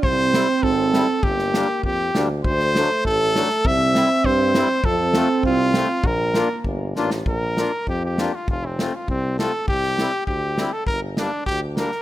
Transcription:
<<
  \new Staff \with { instrumentName = "Trumpet" } { \time 2/4 \key bes \major \tempo 4 = 100 c''4 a'4 | g'4 g'8. r16 | c''4 a'4 | e''4 c''4 |
a'4 f'4 | bes'4 r4 | bes'4 g'16 g'8 f'16 | f'16 c'8 f'16 c'8 a'8 |
g'4 g'8. a'16 | bes'8 d'8 g'8 bes'8 | }
  \new Staff \with { instrumentName = "Accordion" } { \time 2/4 \key bes \major r8 <g c' e'>8 r8 <g c' e'>8 | r8 <g bes d'>8 r8 <g bes d'>8 | r8 <fis a d'>8 r8 <fis a d'>8 | r8 <g c' e'>8 r8 <g c' e'>8 |
r8 <a c' f'>8 r8 <a c' f'>8 | r8 <bes d' f'>8 r8 <bes d' f'>8 | r8 <bes d' f'>8 r8 <bes d' f'>8 | r8 <a c' f'>8 r8 <a c' f'>8 |
r8 <g c' e'>8 r8 <g c' e'>8 | r8 <g bes d'>8 r8 <g bes d'>8 | }
  \new Staff \with { instrumentName = "Euphonium" } { \time 2/4 \key bes \major c'2 | bes4. r8 | a2 | c'2 |
c'2 | bes4. r8 | r2 | r2 |
r2 | r2 | }
  \new Staff \with { instrumentName = "Tuba" } { \clef bass \time 2/4 \key bes \major c,4 aes,,4 | g,,4 f,8 d,8 | d,4 a,,4 | c,4 g,4 |
f,4 c,4 | bes,,4 g,,8 a,,8 | bes,,4 f,4 | f,,4 c,4 |
c,4 d,4 | g,,4 d,4 | }
  \new DrumStaff \with { instrumentName = "Drums" } \drummode { \time 2/4 bd8 sn8 bd8 sn8 | bd16 sn16 sn8 bd8 sn8 | bd16 sn16 sn8 bd8 sn16 sn16 | bd8 sn8 bd8 sn8 |
bd8 sn8 bd8 sn8 | bd8 sn8 bd8 sn16 sn16 | bd8 sn8 bd8 sn8 | bd8 sn8 bd8 sn8 |
bd16 sn16 sn8 bd8 sn8 | bd8 sn8 bd8 sn16 sn16 | }
>>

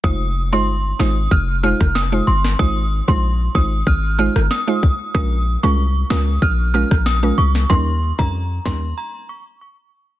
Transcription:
<<
  \new Staff \with { instrumentName = "Synth bell" } { \time 4/4 \key f \minor \tempo 4 = 94 ees'''16 r8 c'''16 r8 ees'''16 r16 f'''16 r16 f'''16 r16 ees'''16 r16 c'''16 r16 | ees'''16 r8 c'''16 r8 ees'''16 r16 f'''16 r16 f'''16 r16 ees'''8. r16 | ees'''16 r8 des'''16 r8 ees'''16 r16 f'''16 r16 f'''16 r16 ees'''16 r16 des'''16 r16 | c'''16 r8 bes''16 r8 c'''16 r16 bes''16 r16 des'''16 r16 des'''8. r16 | }
  \new Staff \with { instrumentName = "Synth pluck" } { \time 4/4 \key f \minor <aes ees' f' c''>16 r8 <aes ees' f' c''>16 r8 <aes ees' f' c''>16 r8. <aes ees' f' c''>16 r8 <aes ees' f' c''>16 r8 | <aes ees' f' c''>16 r8 <aes ees' f' c''>16 r8 <aes ees' f' c''>16 r8. <aes ees' f' c''>16 r8 <aes ees' f' c''>16 r8 | <aes des' f' bes'>16 r8 <aes des' f' bes'>16 r8 <aes des' f' bes'>16 r8. <aes des' f' bes'>16 r8 <aes des' f' bes'>16 r8 | <g des' ees' bes'>16 r8 <g des' ees' bes'>16 r8 <g des' ees' bes'>16 r2 r16 | }
  \new Staff \with { instrumentName = "808-style bass" } { \clef bass \time 4/4 \key f \minor f,,8. g,,8. aes,,8 f,,8. f,,8. g,,8 | aes,,8. bes,,8. aes,,8 aes,,8. g,,16 r4 | bes,,8. c,8. des,8 bes,,8. bes,,8. c,8 | ees,8. f,8. ees,8 r2 | }
  \new DrumStaff \with { instrumentName = "Drums" } \drummode { \time 4/4 bd4 r8 sn8 bd8. <bd ss>16 sn8. sn16 | bd8. bd16 r8 bd8 bd8. ss16 sn8 bd8 | bd4 r8 sn8 bd8. <bd ss>16 sn8. sn16 | bd8. bd16 r8 <bd sn>8 r4 r4 | }
>>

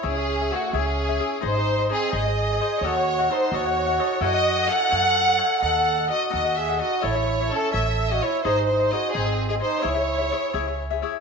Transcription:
<<
  \new Staff \with { instrumentName = "Violin section" } { \time 6/8 \key cis \minor \tempo 4. = 86 gis'4 fis'8 gis'4. | bis'4 gis'8 dis''4. | cis''4 bis'8 cis''4. | dis''4 fis''2 |
fis''4 dis''8 dis''8 e''8 dis''8 | cis''4 a'8 e''8. dis''16 cis''8 | bis'8 bis'8 dis''8 gis'8. gis'16 bis'8 | cis''2 r4 | }
  \new Staff \with { instrumentName = "Cavaquinho" } { \time 6/8 \key cis \minor <e' gis' cis'' e''>16 <gis' cis'' e''>8 <gis' cis'' e''>16 <e' gis' cis'' e''>8 <e' gis' cis'' e''>16 <gis' cis'' e''>8 <gis' cis'' e''>16 <e' gis' cis'' e''>8 | <dis' gis' bis' dis''>16 <gis' bis' dis''>8 <gis' bis' dis''>16 <dis' gis' bis' dis''>8 <dis' gis' bis' dis''>16 <gis' bis' dis''>8 <gis' bis' dis''>16 <dis' gis' bis' dis''>8 | <dis' a' dis'' fis''>16 <a' fis''>8 <a' dis'' fis''>16 <dis' a' dis'' fis''>8 <dis' a' dis'' fis''>16 <a' dis'' fis''>8 <a' dis'' fis''>16 <dis' a' dis'' fis''>8 | <e' a' cis'' fis''>16 <a' cis'' fis''>8 <a' cis'' fis''>16 <e' a' cis'' fis''>8 <e' a' cis'' fis''>16 <a' cis'' fis''>8 <a' cis'' fis''>16 <e' a' cis''>8 |
<dis' a' dis'' fis''>16 <a' dis'' fis''>8 <a' dis'' fis''>16 <dis' a' dis'' fis''>8 <dis' a' dis'' fis''>16 <a' dis'' fis''>8 <a' dis'' fis''>16 <dis' a' dis'' fis''>8 | <e' a' cis'' e''>16 <a' cis'' e''>8 <a' cis'' e''>16 <e' a' cis'' e''>8 <e' a' cis'' e''>16 <a' cis'' e''>8 <a' cis'' e''>16 <e' a' cis'' e''>8 | <dis' gis' bis' dis''>16 <gis' bis' dis''>8 <gis' bis' dis''>16 <dis' gis' bis' dis''>8 <dis' gis' bis' dis''>16 <gis' bis' dis''>8 <gis' bis' dis''>16 <dis' gis' bis' dis''>8 | <e' gis' cis'' e''>16 <gis' cis'' e''>8 <gis' cis'' e''>16 <e' gis' cis'' e''>8 <e' gis' cis'' e''>16 <gis' cis'' e''>8 <gis' cis'' e''>16 <e' gis' cis'' e''>8 | }
  \new Staff \with { instrumentName = "Trumpet" } { \time 6/8 \key cis \minor cis'4 a8 cis'4. | dis'4 bis8 gis'4. | fis'4 dis'8 fis'4. | fis'4 a'2 |
a'4 fis'8 fis'8 gis'8 fis'8 | e'4 cis'8 a'8. fis'16 e'8 | dis'8 dis'8 fis'8 bis8. bis16 dis'8 | e'2 r4 | }
  \new Staff \with { instrumentName = "Upright bass" } { \clef bass \time 6/8 \key cis \minor cis,4. cis,4. | gis,,4. gis,,4. | dis,4. dis,4. | fis,4. fis,4. |
dis,4. dis,4. | a,,4. a,,4. | gis,,4. gis,,4. | cis,4. cis,4. | }
>>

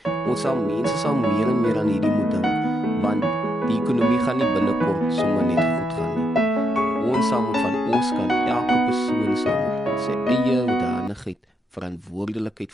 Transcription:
<<
  \new Staff \with { instrumentName = "Grand piano" } { \time 2/4 \key e \major \tempo 4 = 76 cis''8 b'8 cis''8 cis''8 | b'8 dis''8 fis''4 | cis''8 b'8 cis''8 cis''8 | b'8 dis''8 e''4 |
e''8 cis'''8 b''8 a''8 | gis''8 fis''8 fis''4 | dis''8 cis''8 dis''8 fis''8 | }
  \new Staff \with { instrumentName = "Grand piano" } { \time 2/4 \key e \major e16 gis16 e'16 gis16 e16 a16 e'16 a16 | dis16 a16 b16 a16 dis16 b16 a16 b16 | e16 gis16 b16 gis16 b16 b16 dis'16 b16 | e16 b16 gis'16 b16 e16 e'16 gis'16 b16 |
a16 cis'16 gis'16 cis'16 a16 gis'16 cis'16 gis'16 | b16 dis'16 fis'16 dis'16 b16 fis'16 dis'16 fis'16 | cis16 gis16 e'16 gis16 b16 b16 fis'16 b16 | }
>>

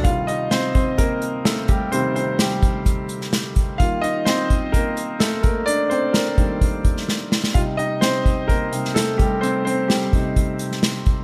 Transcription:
<<
  \new Staff \with { instrumentName = "Grand piano" } { \time 4/4 \key c \dorian \tempo 4 = 128 <f' f''>8 <ees' ees''>8 <c' c''>8 <c' c''>8 <bes bes'>4 <a a'>8 <g g'>8 | <c' c''>8 <c' c''>8 <g g'>2 r4 | <f' f''>8 <ees' ees''>8 <c' c''>4 <bes bes'>4 <a a'>8 <bes bes'>8 | <d' d''>8 <c' c''>8 <bes bes'>2 r4 |
<f' f''>8 <ees' ees''>8 <c' c''>4 <bes bes'>4 <a a'>8 <g g'>8 | <c' c''>8 <c' c''>8 <g g'>2 r4 | }
  \new Staff \with { instrumentName = "Grand piano" } { \clef bass \time 4/4 \key c \dorian <c ees g>4. r2 r8 | <c ees g>1 | <ees g bes>4. r2 r8 | r4. <ees g bes>2~ <ees g bes>8 |
<c g ees'>8 r2 <c g ees'>8 r4 | r4. <c g ees'>4. r4 | }
  \new DrumStaff \with { instrumentName = "Drums" } \drummode { \time 4/4 <hh bd>8 hh8 <hh sn>8 <hh bd>8 <hh bd>8 hh8 <hh sn>8 <hh bd>8 | hh8 hh8 <hh sn>8 <hh bd>8 <hh bd>8 hh16 sn16 <hh sn>8 <hh bd>8 | <hh bd>8 hh8 <hh sn>8 <hh bd>8 <hh bd>8 hh8 <hh sn>8 <hh bd>8 | hh8 hh8 <hh sn>8 <hh bd>8 <hh bd>8 <hh bd>16 sn16 sn8 sn16 sn16 |
<hh bd>8 hh8 <hh sn>8 <hh bd>8 <hh bd>8 hh16 sn16 <hh sn>8 <hh bd>8 | hh8 hh8 <hh sn>8 <hh bd>8 <hh bd>8 hh16 sn16 <hh sn>8 <hh bd>8 | }
>>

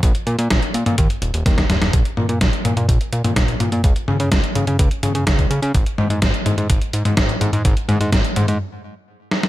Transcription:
<<
  \new Staff \with { instrumentName = "Analog synth bass" } { \clef bass \time 4/4 \key bes \dorian \tempo 4 = 126 bes,,16 r16 bes,16 bes,16 bes,,16 r16 bes,16 bes,16 ees,16 r16 ees,,16 ees,,16 ees,8 ees,,16 ees,,16 | bes,,16 r16 bes,16 bes,16 bes,,16 r16 bes,16 bes,16 bes,,16 r16 bes,16 bes,16 bes,,8 bes,16 bes,16 | des,16 r16 des16 des16 des,16 r16 des16 des16 des,16 r16 des16 des16 des,8 des16 des16 | aes,,16 r16 aes,16 aes,16 aes,,16 r16 aes,16 aes,16 aes,,16 r16 aes,16 aes,16 aes,,8 aes,16 aes,16 |
aes,,16 r16 aes,16 aes,16 aes,,16 r16 aes,16 aes,16 r2 | }
  \new DrumStaff \with { instrumentName = "Drums" } \drummode { \time 4/4 <hh bd>16 hh16 hh16 hh16 <hh bd sn>16 hh16 hh16 <hh tommh>16 <hh bd>16 hh16 hh16 hh16 <hh bd sn>16 <hh bd sn>16 <hh sn tommh>16 <hh sn>16 | <hh bd>16 hh16 tommh16 hh16 <hh bd sn>16 hh16 <hh tommh>16 hh16 <hh bd>16 hh16 hh16 <hh tommh>16 <hh bd sn>16 hh16 <hh tommh>16 hh16 | <hh bd>16 hh16 tommh16 hh16 <hh bd sn>16 hh16 <hh tommh>16 hh16 <hh bd>16 hh16 <hh tommh>16 hh16 <hh bd sn>16 <hh bd>16 hh16 hh16 | <hh bd>16 hh16 tommh16 hh16 <hh bd sn>16 hh16 <hh tommh>16 hh16 <hh bd>16 hh16 hh16 <hh tommh>16 <hh bd sn>16 hh16 <hh tommh>16 hh16 |
<hh bd>16 hh16 <hh tommh>16 hh16 <hh bd sn>16 hh16 <hh tommh>16 hh16 r4 r8 sn16 sn16 | }
>>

